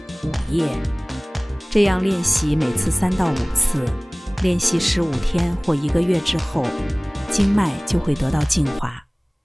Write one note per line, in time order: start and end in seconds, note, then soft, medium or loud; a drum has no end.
0.00 1.57 D#3 medium
0.00 5.85 A#3 medium
0.00 8.79 C5 medium
0.00 1.57 D5 medium
0.09 open hi-hat loud
0.09 high conga medium
0.23 0.30 C2 medium
0.23 closed hi-hat soft
0.34 kick loud
0.34 clap loud
0.34 closed hi-hat medium
0.48 0.56 C2 medium
0.48 closed hi-hat soft
0.59 1.59 A#3 medium
0.59 1.59 D4 medium
0.59 1.59 D#4 medium
0.59 1.60 G4 loud
0.59 open hi-hat loud
0.73 1.04 G1 medium
0.73 closed hi-hat soft
0.73 high conga medium
0.85 kick loud
0.85 closed hi-hat medium
0.99 closed hi-hat soft
1.10 1.19 C2 medium
1.10 clap medium
1.10 open hi-hat loud
1.24 closed hi-hat medium
1.35 kick loud
1.35 clap loud
1.35 closed hi-hat medium
1.49 1.56 C2 medium
1.49 closed hi-hat soft
1.60 5.85 F4 medium
1.60 3.60 A4 medium
1.60 open hi-hat loud
1.75 closed hi-hat soft
1.85 1.95 G1 loud
1.85 2.58 A#3 medium
1.85 2.58 C4 medium
1.85 2.59 F4 medium
1.85 2.59 A4 loud
1.85 kick loud
1.85 closed hi-hat medium
1.85 low conga medium
2.00 closed hi-hat soft
2.11 open hi-hat loud
2.11 high conga medium
2.25 2.32 G1 medium
2.25 closed hi-hat soft
2.36 kick loud
2.36 clap loud
2.36 closed hi-hat medium
2.50 2.57 G1 loud
2.50 closed hi-hat soft
2.60 3.22 A#3 medium
2.60 3.22 C4 medium
2.60 3.22 F4 medium
2.60 3.23 A4 loud
2.60 clap medium
2.60 open hi-hat loud
2.75 3.05 G2 medium
2.75 closed hi-hat soft
2.75 high conga medium
2.86 kick loud
2.86 closed hi-hat medium
3.00 closed hi-hat soft
3.12 3.21 G1 medium
3.12 open hi-hat loud
3.12 high conga medium
3.25 3.84 A#3 loud
3.25 3.84 C4 medium
3.25 3.85 F4 medium
3.25 3.85 A4 loud
3.25 closed hi-hat soft
3.37 kick loud
3.37 clap loud
3.37 closed hi-hat medium
3.51 3.58 G1 medium
3.51 closed hi-hat soft
3.62 5.87 G4 medium
3.62 open hi-hat loud
3.76 closed hi-hat soft
3.87 3.96 G1 loud
3.87 3.97 A#3 medium
3.87 3.97 C4 medium
3.87 3.97 F4 medium
3.87 3.98 G4 medium
3.87 kick loud
3.87 closed hi-hat medium
3.87 low conga medium
4.01 closed hi-hat soft
4.12 open hi-hat loud
4.12 high conga medium
4.26 4.34 G1 medium
4.26 closed hi-hat soft
4.38 kick loud
4.38 clap loud
4.38 closed hi-hat medium
4.51 4.59 G1 medium
4.51 closed hi-hat soft
4.62 5.86 A#3 medium
4.62 5.86 C4 medium
4.62 5.86 F4 medium
4.62 5.87 A4 medium
4.62 open hi-hat loud
4.76 5.07 G2 medium
4.76 closed hi-hat soft
4.76 high conga medium
4.88 kick loud
4.88 closed hi-hat medium
5.02 open hi-hat medium
5.13 5.22 G1 medium
5.13 clap medium
5.13 open hi-hat loud
5.27 closed hi-hat medium
5.38 kick loud
5.38 clap loud
5.38 closed hi-hat medium
5.52 5.60 G1 medium
5.52 closed hi-hat soft
5.64 open hi-hat loud
5.78 closed hi-hat soft
5.88 5.98 C2 medium
5.88 8.79 D#3 medium
5.88 6.61 A#3 medium
5.88 8.79 A#3 medium
5.88 6.62 D4 medium
5.88 6.62 D#4 medium
5.88 6.62 G4 loud
5.88 8.79 D5 medium
5.88 kick loud
5.88 closed hi-hat medium
5.88 low conga medium
6.03 closed hi-hat soft
6.14 open hi-hat loud
6.14 high conga medium
6.28 6.35 C2 medium
6.28 closed hi-hat soft
6.39 kick loud
6.39 clap loud
6.39 closed hi-hat medium
6.53 6.61 C2 medium
6.53 closed hi-hat soft
6.64 7.25 A#3 loud
6.64 7.25 D4 medium
6.64 7.26 D#4 medium
6.64 7.26 G4 loud
6.64 clap medium
6.64 open hi-hat loud
6.78 7.09 G1 medium
6.78 closed hi-hat soft
6.78 high conga medium
6.90 kick loud
6.90 closed hi-hat medium
7.04 closed hi-hat soft
7.15 7.24 C2 medium
7.15 open hi-hat loud
7.15 high conga medium
7.28 7.87 A#3 medium
7.28 7.88 D4 medium
7.28 7.88 D#4 medium
7.28 7.88 G4 loud
7.28 closed hi-hat medium
7.40 kick loud
7.40 clap loud
7.40 closed hi-hat medium
7.54 7.61 C2 medium
7.54 closed hi-hat soft
7.66 open hi-hat loud
7.79 closed hi-hat soft
7.90 8.00 C2 loud
7.90 8.01 A#3 medium
7.90 8.01 D4 medium
7.90 8.01 D#4 medium
7.90 8.01 F4 medium
7.90 kick loud
7.90 closed hi-hat medium
7.90 low conga medium
8.05 closed hi-hat soft
8.16 open hi-hat loud
8.16 high conga medium
8.30 8.37 C2 medium
8.30 closed hi-hat soft
8.41 kick loud
8.41 clap loud
8.41 closed hi-hat medium
8.55 8.62 C2 loud
8.55 closed hi-hat soft
8.65 8.79 A#3 medium
8.65 8.79 D4 medium
8.65 8.79 D#4 medium
8.65 8.79 G4 loud
8.65 open hi-hat loud